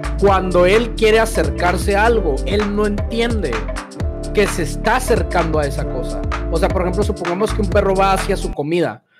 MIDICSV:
0, 0, Header, 1, 5, 480
1, 0, Start_track
1, 0, Key_signature, -1, "minor"
1, 0, Tempo, 465116
1, 285, Time_signature, 4, 2, 24, 8
1, 8805, End_track
2, 0, Start_track
2, 0, Title_t, "Felt piano"
2, 0, Program_c, 0, 0
2, 0, Control_c, 0, 64, 127
2, 0, Note_on_c, 0, 50, 72
2, 0, Note_on_c, 0, 62, 67
2, 0, Note_on_c, 0, 65, 71
2, 0, Note_on_c, 0, 76, 80
2, 243, Note_off_c, 0, 50, 0
2, 244, Note_on_c, 0, 52, 75
2, 255, Note_off_c, 0, 62, 0
2, 269, Note_off_c, 0, 65, 0
2, 273, Note_on_c, 0, 64, 67
2, 285, Note_off_c, 0, 76, 0
2, 299, Control_c, 0, 64, 0
2, 301, Note_on_c, 0, 69, 70
2, 329, Note_on_c, 0, 74, 83
2, 508, Control_c, 0, 64, 127
2, 1424, Note_off_c, 0, 52, 0
2, 1439, Note_on_c, 0, 52, 92
2, 1451, Note_off_c, 0, 64, 0
2, 1466, Note_on_c, 0, 64, 81
2, 1471, Note_off_c, 0, 69, 0
2, 1485, Note_off_c, 0, 74, 0
2, 1495, Note_on_c, 0, 69, 85
2, 1523, Note_on_c, 0, 74, 97
2, 2160, Note_off_c, 0, 52, 0
2, 2161, Note_on_c, 0, 55, 80
2, 2174, Note_off_c, 0, 64, 0
2, 2188, Note_off_c, 0, 69, 0
2, 2193, Note_on_c, 0, 67, 71
2, 2202, Note_off_c, 0, 74, 0
2, 2218, Control_c, 0, 64, 0
2, 2218, Note_on_c, 0, 72, 77
2, 2245, Note_on_c, 0, 74, 89
2, 2399, Control_c, 0, 64, 127
2, 3102, Note_off_c, 0, 55, 0
2, 3117, Note_on_c, 0, 55, 73
2, 3131, Note_off_c, 0, 67, 0
2, 3147, Note_on_c, 0, 67, 68
2, 3149, Note_off_c, 0, 72, 0
2, 3163, Note_off_c, 0, 74, 0
2, 3174, Note_on_c, 0, 72, 65
2, 3203, Note_on_c, 0, 74, 82
2, 4079, Note_off_c, 0, 55, 0
2, 4085, Note_on_c, 0, 50, 74
2, 4094, Note_off_c, 0, 67, 0
2, 4108, Note_off_c, 0, 72, 0
2, 4110, Note_on_c, 0, 62, 67
2, 4122, Note_off_c, 0, 74, 0
2, 4138, Note_on_c, 0, 65, 65
2, 4140, Control_c, 0, 64, 0
2, 4166, Note_on_c, 0, 76, 83
2, 4342, Control_c, 0, 64, 127
2, 5266, Note_off_c, 0, 50, 0
2, 5282, Note_on_c, 0, 50, 87
2, 5295, Note_off_c, 0, 62, 0
2, 5310, Note_off_c, 0, 65, 0
2, 5311, Note_on_c, 0, 62, 83
2, 5323, Note_off_c, 0, 76, 0
2, 5340, Note_on_c, 0, 65, 84
2, 5366, Note_on_c, 0, 76, 95
2, 5986, Note_off_c, 0, 50, 0
2, 6001, Note_on_c, 0, 50, 83
2, 6013, Note_off_c, 0, 62, 0
2, 6029, Note_on_c, 0, 62, 74
2, 6030, Note_off_c, 0, 65, 0
2, 6043, Note_off_c, 0, 76, 0
2, 6057, Note_on_c, 0, 65, 77
2, 6085, Note_on_c, 0, 76, 86
2, 6951, Note_off_c, 0, 50, 0
2, 6967, Note_on_c, 0, 50, 76
2, 6975, Note_off_c, 0, 62, 0
2, 6989, Note_off_c, 0, 65, 0
2, 6995, Note_on_c, 0, 62, 72
2, 7003, Note_off_c, 0, 76, 0
2, 7023, Note_on_c, 0, 65, 71
2, 7050, Note_on_c, 0, 76, 85
2, 7923, Note_on_c, 0, 52, 80
2, 7924, Note_off_c, 0, 50, 0
2, 7938, Note_off_c, 0, 62, 0
2, 7949, Note_on_c, 0, 64, 69
2, 7952, Note_off_c, 0, 65, 0
2, 7965, Note_off_c, 0, 76, 0
2, 7976, Control_c, 0, 64, 0
2, 7977, Note_on_c, 0, 69, 73
2, 8004, Note_on_c, 0, 74, 86
2, 8180, Control_c, 0, 64, 127
2, 8805, Note_off_c, 0, 52, 0
2, 8805, Note_off_c, 0, 64, 0
2, 8805, Note_off_c, 0, 69, 0
2, 8805, Note_off_c, 0, 74, 0
2, 8805, End_track
3, 0, Start_track
3, 0, Title_t, "Ambient pad"
3, 0, Program_c, 1, 92
3, 0, Note_on_c, 1, 50, 79
3, 0, Note_on_c, 1, 62, 74
3, 0, Note_on_c, 1, 65, 83
3, 0, Note_on_c, 1, 76, 72
3, 243, Note_off_c, 1, 50, 0
3, 243, Note_off_c, 1, 65, 0
3, 243, Note_off_c, 1, 76, 0
3, 281, Note_on_c, 1, 52, 80
3, 281, Note_on_c, 1, 60, 75
3, 282, Note_on_c, 1, 69, 88
3, 2184, Note_off_c, 1, 52, 0
3, 2184, Note_off_c, 1, 69, 0
3, 2205, Note_on_c, 1, 67, 87
3, 4085, Note_off_c, 1, 60, 0
3, 4106, Note_off_c, 1, 67, 0
3, 4123, Note_on_c, 1, 50, 80
3, 4123, Note_on_c, 1, 76, 74
3, 4126, Note_on_c, 1, 65, 87
3, 7921, Note_off_c, 1, 62, 0
3, 7925, Note_off_c, 1, 50, 0
3, 7926, Note_off_c, 1, 76, 0
3, 7927, Note_off_c, 1, 65, 0
3, 7971, Note_on_c, 1, 62, 77
3, 7972, Note_on_c, 1, 52, 80
3, 7972, Note_on_c, 1, 60, 74
3, 7975, Note_on_c, 1, 69, 90
3, 8805, Note_off_c, 1, 52, 0
3, 8805, Note_off_c, 1, 60, 0
3, 8805, Note_off_c, 1, 62, 0
3, 8805, Note_off_c, 1, 69, 0
3, 8805, End_track
4, 0, Start_track
4, 0, Title_t, "Detuned saw bass"
4, 0, Program_c, 2, 39
4, 41, Note_on_c, 2, 33, 96
4, 268, Note_off_c, 2, 33, 0
4, 283, Note_on_c, 2, 28, 94
4, 1373, Note_off_c, 2, 28, 0
4, 1392, Note_on_c, 2, 35, 89
4, 2193, Note_off_c, 2, 35, 0
4, 2204, Note_on_c, 2, 31, 90
4, 2574, Note_off_c, 2, 31, 0
4, 2593, Note_on_c, 2, 26, 92
4, 3408, Note_on_c, 2, 29, 80
4, 3424, Note_off_c, 2, 26, 0
4, 3875, Note_off_c, 2, 29, 0
4, 4128, Note_on_c, 2, 26, 93
4, 5216, Note_off_c, 2, 26, 0
4, 5233, Note_on_c, 2, 33, 91
4, 6033, Note_off_c, 2, 33, 0
4, 6045, Note_on_c, 2, 26, 88
4, 6415, Note_off_c, 2, 26, 0
4, 6435, Note_on_c, 2, 33, 94
4, 7234, Note_off_c, 2, 33, 0
4, 7726, Note_on_c, 2, 33, 96
4, 7951, Note_off_c, 2, 33, 0
4, 7966, Note_on_c, 2, 28, 91
4, 8805, Note_off_c, 2, 28, 0
4, 8805, End_track
5, 0, Start_track
5, 0, Title_t, "Drums"
5, 46, Note_on_c, 9, 39, 58
5, 46, Note_on_c, 9, 82, 57
5, 149, Note_off_c, 9, 39, 0
5, 149, Note_off_c, 9, 82, 0
5, 196, Note_on_c, 9, 82, 31
5, 283, Note_on_c, 9, 36, 110
5, 299, Note_off_c, 9, 82, 0
5, 386, Note_off_c, 9, 36, 0
5, 528, Note_on_c, 9, 82, 54
5, 631, Note_off_c, 9, 82, 0
5, 768, Note_on_c, 9, 39, 102
5, 871, Note_off_c, 9, 39, 0
5, 1008, Note_on_c, 9, 82, 54
5, 1111, Note_off_c, 9, 82, 0
5, 1157, Note_on_c, 9, 77, 53
5, 1260, Note_off_c, 9, 77, 0
5, 1394, Note_on_c, 9, 77, 58
5, 1394, Note_on_c, 9, 82, 31
5, 1484, Note_on_c, 9, 36, 105
5, 1487, Note_off_c, 9, 82, 0
5, 1487, Note_on_c, 9, 82, 53
5, 1497, Note_off_c, 9, 77, 0
5, 1587, Note_off_c, 9, 36, 0
5, 1590, Note_off_c, 9, 82, 0
5, 1634, Note_on_c, 9, 77, 34
5, 1634, Note_on_c, 9, 82, 30
5, 1724, Note_on_c, 9, 39, 105
5, 1737, Note_off_c, 9, 77, 0
5, 1737, Note_off_c, 9, 82, 0
5, 1827, Note_off_c, 9, 39, 0
5, 1873, Note_on_c, 9, 36, 62
5, 1966, Note_on_c, 9, 82, 54
5, 1976, Note_off_c, 9, 36, 0
5, 2069, Note_off_c, 9, 82, 0
5, 2118, Note_on_c, 9, 82, 32
5, 2221, Note_off_c, 9, 82, 0
5, 2449, Note_on_c, 9, 82, 51
5, 2553, Note_off_c, 9, 82, 0
5, 2594, Note_on_c, 9, 36, 59
5, 2688, Note_on_c, 9, 39, 99
5, 2697, Note_off_c, 9, 36, 0
5, 2791, Note_off_c, 9, 39, 0
5, 2931, Note_on_c, 9, 82, 49
5, 3034, Note_off_c, 9, 82, 0
5, 3075, Note_on_c, 9, 36, 107
5, 3078, Note_on_c, 9, 77, 56
5, 3178, Note_off_c, 9, 36, 0
5, 3181, Note_off_c, 9, 77, 0
5, 3319, Note_on_c, 9, 82, 29
5, 3407, Note_on_c, 9, 36, 108
5, 3411, Note_off_c, 9, 82, 0
5, 3411, Note_on_c, 9, 82, 51
5, 3510, Note_off_c, 9, 36, 0
5, 3514, Note_off_c, 9, 82, 0
5, 3558, Note_on_c, 9, 82, 30
5, 3649, Note_on_c, 9, 39, 100
5, 3661, Note_off_c, 9, 82, 0
5, 3752, Note_off_c, 9, 39, 0
5, 3800, Note_on_c, 9, 77, 47
5, 3890, Note_on_c, 9, 39, 61
5, 3890, Note_on_c, 9, 82, 52
5, 3903, Note_off_c, 9, 77, 0
5, 3994, Note_off_c, 9, 39, 0
5, 3994, Note_off_c, 9, 82, 0
5, 4039, Note_on_c, 9, 82, 30
5, 4127, Note_on_c, 9, 36, 109
5, 4142, Note_off_c, 9, 82, 0
5, 4230, Note_off_c, 9, 36, 0
5, 4371, Note_on_c, 9, 82, 52
5, 4474, Note_off_c, 9, 82, 0
5, 4611, Note_on_c, 9, 39, 98
5, 4714, Note_off_c, 9, 39, 0
5, 4852, Note_on_c, 9, 82, 49
5, 4955, Note_off_c, 9, 82, 0
5, 5000, Note_on_c, 9, 77, 53
5, 5103, Note_off_c, 9, 77, 0
5, 5239, Note_on_c, 9, 77, 60
5, 5239, Note_on_c, 9, 82, 28
5, 5327, Note_on_c, 9, 36, 101
5, 5332, Note_off_c, 9, 82, 0
5, 5332, Note_on_c, 9, 82, 49
5, 5342, Note_off_c, 9, 77, 0
5, 5430, Note_off_c, 9, 36, 0
5, 5436, Note_off_c, 9, 82, 0
5, 5481, Note_on_c, 9, 77, 35
5, 5481, Note_on_c, 9, 82, 28
5, 5569, Note_on_c, 9, 39, 99
5, 5584, Note_off_c, 9, 77, 0
5, 5584, Note_off_c, 9, 82, 0
5, 5672, Note_off_c, 9, 39, 0
5, 5716, Note_on_c, 9, 36, 59
5, 5810, Note_on_c, 9, 82, 51
5, 5819, Note_off_c, 9, 36, 0
5, 5913, Note_off_c, 9, 82, 0
5, 5957, Note_on_c, 9, 82, 28
5, 6060, Note_off_c, 9, 82, 0
5, 6289, Note_on_c, 9, 82, 50
5, 6392, Note_off_c, 9, 82, 0
5, 6435, Note_on_c, 9, 36, 57
5, 6528, Note_on_c, 9, 39, 94
5, 6538, Note_off_c, 9, 36, 0
5, 6632, Note_off_c, 9, 39, 0
5, 6768, Note_on_c, 9, 82, 51
5, 6871, Note_off_c, 9, 82, 0
5, 6915, Note_on_c, 9, 36, 95
5, 6917, Note_on_c, 9, 77, 56
5, 7018, Note_off_c, 9, 36, 0
5, 7020, Note_off_c, 9, 77, 0
5, 7156, Note_on_c, 9, 82, 29
5, 7246, Note_on_c, 9, 36, 98
5, 7249, Note_off_c, 9, 82, 0
5, 7249, Note_on_c, 9, 82, 51
5, 7349, Note_off_c, 9, 36, 0
5, 7352, Note_off_c, 9, 82, 0
5, 7397, Note_on_c, 9, 82, 29
5, 7490, Note_on_c, 9, 39, 98
5, 7501, Note_off_c, 9, 82, 0
5, 7593, Note_off_c, 9, 39, 0
5, 7636, Note_on_c, 9, 77, 52
5, 7728, Note_on_c, 9, 39, 56
5, 7728, Note_on_c, 9, 82, 53
5, 7740, Note_off_c, 9, 77, 0
5, 7831, Note_off_c, 9, 39, 0
5, 7831, Note_off_c, 9, 82, 0
5, 7879, Note_on_c, 9, 82, 28
5, 7965, Note_on_c, 9, 36, 107
5, 7982, Note_off_c, 9, 82, 0
5, 8068, Note_off_c, 9, 36, 0
5, 8210, Note_on_c, 9, 82, 52
5, 8313, Note_off_c, 9, 82, 0
5, 8446, Note_on_c, 9, 39, 92
5, 8550, Note_off_c, 9, 39, 0
5, 8689, Note_on_c, 9, 82, 53
5, 8792, Note_off_c, 9, 82, 0
5, 8805, End_track
0, 0, End_of_file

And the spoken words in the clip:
cuando él quiere acercarse a algo, él no entiende que se está acercando a esa cosa. O sea, por ejemplo, supongamos que un perro va hacia su comida.